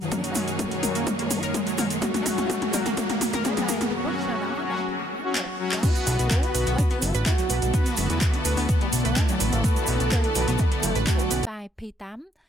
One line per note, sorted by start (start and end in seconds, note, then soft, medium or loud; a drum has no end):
0.00 3.89 F#2 medium
0.00 3.93 B2 medium
0.00 3.89 D#3 medium
0.00 3.93 F#3 medium
0.00 3.89 A#3 medium
0.00 3.93 D#4 medium
0.00 3.93 G#4 medium
0.00 0.26 A#4 loud
0.00 3.93 C#5 medium
0.00 3.93 F#5 medium
0.00 closed hi-hat soft
0.00 riser medium
0.00 shaker soft
0.12 0.80 F#3 medium
0.12 0.21 A#3 medium
0.12 0.80 C#4 medium
0.12 0.80 F#4 medium
0.12 kick loud
0.12 closed hi-hat medium
0.12 mid tom medium
0.12 shaker soft
0.24 closed hi-hat soft
0.24 shaker soft
0.35 open hi-hat loud
0.35 mid tom medium
0.35 shaker medium
0.48 closed hi-hat soft
0.48 shaker soft
0.59 kick loud
0.59 closed hi-hat medium
0.59 mid tom medium
0.59 shaker soft
0.71 closed hi-hat soft
0.83 0.98 F#3 loud
0.83 0.98 C#4 medium
0.83 0.98 F#4 loud
0.83 0.92 A#4 medium
0.83 open hi-hat medium
0.83 mid tom medium
0.83 shaker medium
0.95 1.06 A#3 loud
0.95 closed hi-hat soft
0.95 shaker soft
1.07 1.16 A#3 medium
1.07 kick loud
1.07 closed hi-hat medium
1.07 mid tom medium
1.07 shaker soft
1.19 1.28 A#3 medium
1.19 closed hi-hat soft
1.31 open hi-hat loud
1.31 mid tom medium
1.31 shaker medium
1.43 1.52 A#4 loud
1.43 closed hi-hat soft
1.43 shaker soft
1.54 1.66 G#3 medium
1.54 kick loud
1.54 closed hi-hat medium
1.54 mid tom medium
1.54 shaker soft
1.67 1.78 F#3 medium
1.67 closed hi-hat soft
1.67 shaker soft
1.78 1.88 A#4 medium
1.78 open hi-hat medium
1.78 mid tom medium
1.78 shaker medium
1.90 closed hi-hat soft
1.90 shaker soft
2.02 2.71 F#3 medium
2.02 2.12 A#3 medium
2.02 2.71 C#4 medium
2.02 2.71 F#4 medium
2.02 3.36 F#4 loud
2.02 kick loud
2.02 closed hi-hat medium
2.02 mid tom medium
2.02 shaker soft
2.14 closed hi-hat soft
2.14 mid tom medium
2.14 shaker soft
2.26 open hi-hat loud
2.26 mid tom medium
2.26 shaker medium
2.38 closed hi-hat soft
2.38 mid tom medium
2.38 shaker soft
2.50 kick loud
2.50 closed hi-hat medium
2.50 mid tom medium
2.50 shaker soft
2.62 closed hi-hat soft
2.62 mid tom medium
2.73 2.88 F#3 loud
2.73 2.88 C#4 medium
2.73 2.88 F#4 loud
2.73 2.83 A#4 medium
2.73 open hi-hat medium
2.73 mid tom medium
2.73 shaker medium
2.86 2.96 A#3 loud
2.86 closed hi-hat soft
2.86 mid tom medium
2.86 shaker soft
2.97 3.07 A#3 medium
2.97 kick loud
2.97 closed hi-hat medium
2.97 mid tom loud
2.97 shaker soft
3.10 3.18 A#3 medium
3.10 closed hi-hat soft
3.10 mid tom medium
3.21 open hi-hat loud
3.21 mid tom loud
3.21 shaker medium
3.33 3.42 A#4 loud
3.33 closed hi-hat soft
3.33 mid tom medium
3.33 shaker soft
3.45 3.57 G#3 medium
3.45 3.93 G#4 loud
3.45 kick loud
3.45 closed hi-hat medium
3.45 mid tom loud
3.45 shaker soft
3.57 3.68 F#3 medium
3.57 closed hi-hat soft
3.57 mid tom medium
3.57 shaker soft
3.69 3.78 A#4 medium
3.69 open hi-hat medium
3.69 mid tom loud
3.69 shaker medium
3.81 closed hi-hat soft
3.81 mid tom medium
3.81 shaker soft
3.93 4.61 F#3 medium
3.93 4.61 C#4 medium
3.93 4.61 F#4 medium
4.64 4.79 F#3 loud
4.64 4.79 C#4 medium
4.64 4.79 F#4 loud
5.24 5.33 F#3 loud
5.24 5.33 C#4 medium
5.24 5.33 F#4 loud
5.35 clap loud
5.59 5.80 F#3 loud
5.59 5.80 C#4 medium
5.59 5.80 F#4 loud
5.72 clap medium
5.83 11.45 D3 medium
5.83 11.45 A3 medium
5.83 11.45 B3 medium
5.83 6.52 B3 medium
5.83 5.92 B3 medium
5.83 11.45 E4 medium
5.83 7.17 F#4 loud
5.83 6.52 F#4 medium
5.83 6.52 B4 medium
5.83 kick loud
5.83 closed hi-hat medium
5.83 crash loud
5.83 shaker medium
5.95 11.45 A4 medium
5.95 closed hi-hat soft
5.95 shaker soft
6.07 6.17 B1 loud
6.07 open hi-hat loud
6.07 shaker loud
6.19 6.29 B1 medium
6.19 closed hi-hat soft
6.19 shaker soft
6.31 kick loud
6.31 clap loud
6.31 closed hi-hat medium
6.31 shaker soft
6.43 closed hi-hat soft
6.55 6.65 B1 medium
6.55 6.69 B3 medium
6.55 6.69 F#4 medium
6.55 6.64 B4 medium
6.55 6.69 B4 loud
6.55 open hi-hat loud
6.55 shaker medium
6.66 6.76 B1 medium
6.66 6.77 B3 loud
6.66 closed hi-hat soft
6.66 shaker soft
6.78 6.88 B3 medium
6.78 kick loud
6.78 closed hi-hat medium
6.78 shaker medium
6.91 6.99 B3 medium
6.91 closed hi-hat soft
7.02 7.12 F#1 medium
7.02 open hi-hat loud
7.02 shaker medium
7.12 7.24 A1 medium
7.12 7.23 B4 loud
7.12 11.45 D5 medium
7.12 11.45 F#5 medium
7.12 closed hi-hat soft
7.12 shaker soft
7.26 7.38 A3 medium
7.26 7.88 F#4 loud
7.26 kick loud
7.26 clap loud
7.26 closed hi-hat medium
7.26 shaker medium
7.38 7.49 F#3 medium
7.38 closed hi-hat soft
7.38 shaker soft
7.50 7.60 B1 medium
7.50 7.59 B4 medium
7.50 open hi-hat loud
7.50 shaker loud
7.62 7.72 B1 medium
7.62 closed hi-hat soft
7.62 shaker soft
7.74 7.83 B3 medium
7.74 8.42 B3 medium
7.74 8.42 F#4 medium
7.74 8.42 B4 medium
7.74 kick loud
7.74 closed hi-hat medium
7.74 shaker soft
7.86 closed hi-hat soft
7.86 shaker soft
7.97 8.08 F#1 loud
7.97 open hi-hat loud
7.97 shaker medium
8.10 8.19 E2 medium
8.10 closed hi-hat soft
8.10 shaker soft
8.21 kick loud
8.21 clap loud
8.21 closed hi-hat medium
8.21 shaker medium
8.34 closed hi-hat soft
8.45 8.55 D2 medium
8.45 8.60 B3 medium
8.45 8.60 F#4 medium
8.45 8.54 B4 medium
8.45 8.60 B4 loud
8.45 open hi-hat loud
8.45 shaker loud
8.56 8.67 D2 medium
8.56 8.68 B3 loud
8.56 open hi-hat medium
8.56 shaker soft
8.69 8.78 B3 medium
8.69 kick loud
8.69 closed hi-hat medium
8.69 shaker medium
8.81 8.90 B3 medium
8.81 closed hi-hat soft
8.93 9.03 B1 medium
8.93 open hi-hat loud
8.93 shaker medium
9.05 9.14 B1 medium
9.05 9.14 B4 loud
9.05 closed hi-hat soft
9.05 shaker soft
9.16 9.28 A3 medium
9.16 kick loud
9.16 clap loud
9.16 closed hi-hat medium
9.16 shaker medium
9.29 9.40 F#3 medium
9.29 closed hi-hat soft
9.29 shaker soft
9.40 9.50 A1 medium
9.40 9.50 B4 medium
9.40 open hi-hat loud
9.40 shaker medium
9.52 9.62 A1 medium
9.52 closed hi-hat soft
9.52 shaker soft
9.64 10.33 B3 medium
9.64 9.73 B3 medium
9.64 10.33 F#4 medium
9.64 10.98 A4 loud
9.64 10.33 B4 medium
9.64 kick loud
9.64 closed hi-hat medium
9.64 shaker medium
9.76 closed hi-hat soft
9.76 shaker soft
9.87 9.98 B1 medium
9.87 open hi-hat loud
9.87 shaker loud
10.00 10.10 B1 medium
10.00 closed hi-hat soft
10.00 shaker soft
10.11 kick loud
10.11 clap loud
10.11 closed hi-hat medium
10.11 shaker medium
10.24 closed hi-hat soft
10.35 10.46 B1 medium
10.35 10.50 B3 loud
10.35 10.50 F#4 medium
10.35 10.45 B4 medium
10.35 10.50 B4 loud
10.35 open hi-hat loud
10.35 shaker medium
10.48 10.57 B1 medium
10.48 10.58 B3 loud
10.48 closed hi-hat soft
10.48 shaker soft
10.58 10.69 B3 medium
10.58 kick loud
10.58 closed hi-hat medium
10.58 shaker medium
10.72 10.80 B3 medium
10.72 closed hi-hat soft
10.83 10.93 F#1 loud
10.83 open hi-hat loud
10.83 shaker loud
10.95 11.05 A1 medium
10.95 11.04 B4 loud
10.95 closed hi-hat soft
10.95 shaker soft
11.07 11.19 A3 medium
11.07 11.45 F#4 loud
11.07 kick loud
11.07 clap loud
11.07 closed hi-hat medium
11.07 shaker medium
11.19 11.30 F#3 medium
11.19 closed hi-hat soft
11.19 shaker soft
11.31 11.41 B1 loud
11.31 11.40 B4 medium
11.31 open hi-hat loud
11.31 shaker loud